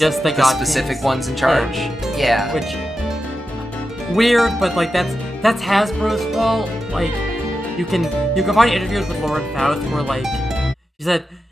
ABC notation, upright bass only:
X:1
M:4/4
L:1/8
Q:"Swing" 1/4=245
K:Gm
V:1 name="Upright bass" clef=bass
G,,,4 B,,,2 A,,,2 | ^G,,,2 ^C,,2 =B,,,2 _B,,,2 | A,,,4 E,,4 | D,,4 A,,,4 |
G,,,4 D,,4 | C,,4 G,,,4 | D,,4 A,,,4 | G,,,4 D,,4 |
B,,,2 C,,2 D,,2 B,,,2 | G,,,2 A,,,2 =B,,,2 G,,,2 | C,,2 A,,,2 B,,,2 C,,2 |]